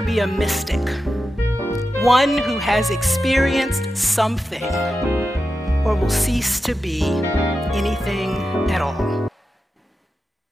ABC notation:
X:1
M:4/4
L:1/8
Q:"Swing" 1/4=181
K:Eb
V:1 name="Saxophone section"
A4 z4 | B3 c2 d3 | _d2 c2 B3 z | [K:Dblyd] z3 [EAcf] [EAcf] [CFAe] [A,EFc]2 |
[_G,DEB]6- [G,DEB] z | z3 [EABf] [EABf] [B,FAe] [B,FAd]2 | [=B,^F=A=d]6- [B,FAd] z |]
V:2 name="Grand piano"
z2 [A,CEG] z [A,CDF] z [A,CDG] z | z [G,B,DF] z6 | z4 [G,B,_DF] z3 | [K:Dblyd] z6 [A,B,CEF] z |
z4 [A,B,CE_G] z3 | z2 [A,B,DEF] z [A,B,DEG] z3 | z3 [A,=B,=D_F^F] z2 [^G,B,D=EF]2 |]
V:3 name="Upright bass" clef=bass
F,,2 E,,2 D,,2 C,,2 | B,,, z A,,,2 G,,,2 D,,2 | B,,,2 F,,2 E,, z G,,2 | [K:Dblyd] A,,2 E,,2 F,,2 C,, z |
E,,2 D,,2 A,,,2 C,, z | D,,2 F,,2 E,,2 D,,2 | =B,,,2 ^F,,2 =E,,2 ^G,,2 |]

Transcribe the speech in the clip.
be a mystic, one who has experienced something, or will cease to be anything at all.